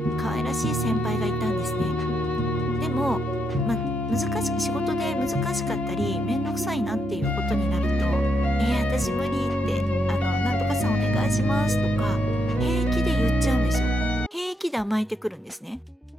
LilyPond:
<<
  \new Staff \with { instrumentName = "Violin" } { \time 3/4 \key des \mixolydian \tempo 4 = 102 ges'2.~ | ges'2. | f'2.~ | f'2~ f'8 r8 |
f''8 des''8 ees''8 des''8 f''8 ees''8 | des''2 ges''8 f''8 | ees''4 ees''4 des''4 | b'8 dis''4. fis''4 | }
  \new Staff \with { instrumentName = "Felt piano" } { \time 3/4 \key des \mixolydian ees,8 bes8 bes,8 bes8 ges'8 des''8 | ees,8 bes8 bes,8 bes8 ges'8 des''8 | des,8 des'8 aes,8 des'8 f'8 des''8 | des,8 des'8 aes,8 des'8 f'8 des''8 |
des,8 des'8 f'8 des''8 f''8 des''8 | ges,8 des'8 ges'8 des''8 ges''8 des''8 | aes,8 ces8 ees'8 ces''8 ees''8 bes'8 | b,,8 b8 dis'8 b'8 dis''8 dis''8 | }
  \new Staff \with { instrumentName = "Cello" } { \time 3/4 \key des \mixolydian r2. | r2. | r2. | r2. |
aes4 ces'2 | bes4 aes8 ges8 des'4 | ces'8 bes8 aes4 bes4 | b4 des'4 b8 bes8 | }
  \new Staff \with { instrumentName = "Double bass" } { \clef bass \time 3/4 \key des \mixolydian r2. | r2. | r2. | r2. |
des,2. | ges,,2. | aes,,2. | b,,2. | }
>>